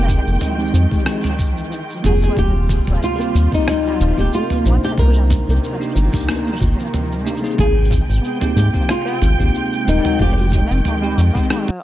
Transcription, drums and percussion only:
0.08 kick loud
0.08 shaker medium
0.27 shaker soft
0.41 mid tom medium
0.41 shaker soft
0.59 shaker soft
0.74 shaker medium
0.91 kick loud
0.91 shaker soft
1.06 cross-stick medium
1.06 shaker soft
1.24 mid tom medium
1.24 shaker soft
1.39 kick loud
1.39 shaker medium
1.57 shaker soft
1.72 shaker soft
1.90 shaker soft
2.04 mid tom medium
2.04 shaker medium
2.23 shaker soft
2.37 kick loud
2.37 shaker soft
2.69 kick loud
2.69 shaker medium
2.87 mid tom medium
2.87 shaker soft
3.03 shaker soft
3.20 shaker soft
3.35 shaker medium
3.52 kick medium
3.52 shaker soft
3.68 cross-stick medium
3.68 mid tom medium
3.68 shaker soft
3.86 shaker soft
4.01 shaker medium
4.18 kick medium
4.18 shaker soft
4.33 shaker soft
4.50 mid tom medium
4.50 shaker soft
4.66 shaker medium
4.83 shaker soft
4.98 kick loud
4.98 shaker soft
5.30 kick loud
5.30 mid tom medium
5.30 shaker medium
5.49 shaker soft
5.64 shaker soft
5.82 shaker soft
5.96 shaker medium
6.13 kick medium
6.13 mid tom medium
6.13 shaker soft
6.29 cross-stick medium
6.29 shaker soft
6.47 shaker soft
6.61 kick medium
6.61 shaker medium
6.80 shaker soft
6.94 mid tom medium
6.94 shaker soft
7.12 shaker soft
7.27 shaker medium
7.44 shaker soft
7.58 kick loud
7.58 mid tom medium
7.58 shaker soft
7.91 kick loud
7.91 shaker medium
8.10 shaker soft
8.24 shaker soft
8.41 mid tom medium
8.41 shaker soft
8.57 shaker medium
8.74 kick medium
8.74 shaker soft
8.89 cross-stick medium
8.89 shaker soft
9.07 shaker soft
9.22 mid tom medium
9.22 shaker medium
9.39 kick medium
9.39 shaker soft
9.55 shaker soft
9.73 shaker soft
9.88 shaker medium
10.05 mid tom medium
10.05 shaker soft
10.19 kick loud
10.19 shaker soft
10.52 kick medium
10.52 shaker medium
10.71 shaker soft
10.85 mid tom medium
10.85 shaker soft
11.03 shaker soft
11.18 shaker medium
11.35 kick medium
11.35 shaker soft
11.50 cross-stick medium
11.50 shaker soft
11.68 mid tom medium

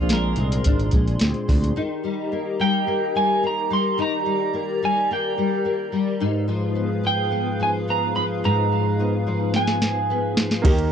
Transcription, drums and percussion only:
0.09 snare loud
0.09 closed hi-hat medium
0.36 closed hi-hat medium
0.52 closed hi-hat medium
0.64 kick medium
0.64 closed hi-hat medium
0.79 closed hi-hat soft
0.91 kick medium
0.91 closed hi-hat medium
1.07 closed hi-hat soft
1.19 snare loud
1.19 closed hi-hat medium
1.34 closed hi-hat soft
1.49 kick medium
1.49 snare soft
1.49 open hi-hat soft
1.64 closed hi-hat soft
9.54 snare medium
9.67 snare medium
9.82 snare medium
10.37 snare loud
10.51 snare medium
10.65 kick loud
10.65 ride medium
10.78 ride soft

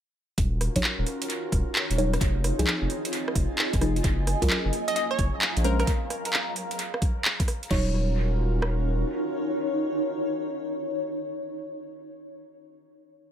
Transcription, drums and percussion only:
0.38 kick loud
0.38 closed hi-hat medium
0.61 cross-stick medium
0.61 open hi-hat loud
0.76 kick medium
0.76 closed hi-hat medium
0.84 clap loud
1.07 open hi-hat loud
1.22 closed hi-hat medium
1.30 closed hi-hat medium
1.52 kick medium
1.52 open hi-hat loud
1.75 clap loud
1.91 closed hi-hat soft
1.98 open hi-hat loud
2.13 cross-stick medium
2.13 closed hi-hat soft
2.21 kick loud
2.21 closed hi-hat medium
2.44 cross-stick medium
2.44 open hi-hat loud
2.59 closed hi-hat medium
2.67 clap loud
2.90 open hi-hat loud
3.05 closed hi-hat medium
3.13 closed hi-hat medium
3.28 cross-stick medium
3.35 kick loud
3.35 open hi-hat loud
3.58 clap loud
3.73 kick loud
3.73 closed hi-hat soft
3.81 cross-stick medium
3.81 open hi-hat loud
3.96 closed hi-hat soft
4.04 kick loud
4.04 closed hi-hat medium
4.27 cross-stick medium
4.27 open hi-hat loud
4.42 kick medium
4.42 closed hi-hat medium
4.50 clap loud
4.73 open hi-hat loud
4.88 closed hi-hat medium
4.96 closed hi-hat medium
5.19 kick loud
5.19 open hi-hat loud
5.42 clap loud
5.57 closed hi-hat soft
5.64 open hi-hat loud
5.80 cross-stick medium
5.80 closed hi-hat soft
5.87 kick loud
5.87 closed hi-hat medium
6.10 cross-stick medium
6.10 open hi-hat loud
6.25 closed hi-hat medium
6.33 clap loud
6.56 open hi-hat loud
6.71 closed hi-hat medium
6.79 closed hi-hat medium
6.94 cross-stick medium
7.02 kick loud
7.02 open hi-hat loud
7.25 clap loud
7.40 kick loud
7.40 closed hi-hat medium
7.48 cross-stick medium
7.48 open hi-hat loud
7.63 closed hi-hat soft
7.71 kick loud
7.71 crash medium
8.62 cross-stick medium

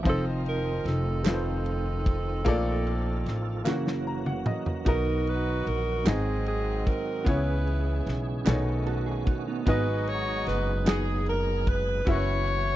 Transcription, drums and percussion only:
0.05 kick loud
0.05 ride medium
0.46 ride soft
0.86 snare soft
0.86 ride soft
1.25 snare loud
1.25 clap loud
1.25 ride medium
1.66 ride soft
2.06 kick loud
2.06 ride soft
2.46 kick loud
2.46 ride medium
2.87 ride soft
3.26 snare soft
3.26 ride soft
3.66 snare medium
3.66 clap medium
3.87 snare medium
4.26 mid tom medium
4.46 mid tom loud
4.66 floor tom loud
4.86 kick loud
4.86 ride medium
5.27 ride soft
5.67 ride soft
6.06 snare loud
6.06 clap loud
6.06 ride medium
6.46 ride soft
6.87 kick loud
6.87 ride soft
7.26 kick loud
7.26 ride medium
7.67 ride soft
8.07 snare soft
8.07 ride soft
8.46 snare loud
8.46 clap medium
8.46 ride medium
8.86 ride soft
9.27 kick loud
9.27 ride soft
9.67 kick loud
9.67 ride medium
10.07 ride soft
10.46 snare soft
10.46 ride soft
10.87 snare loud
10.87 clap loud
10.87 ride medium
11.26 ride soft
11.67 kick loud
11.67 ride medium
12.07 kick loud
12.07 ride medium
12.47 ride soft

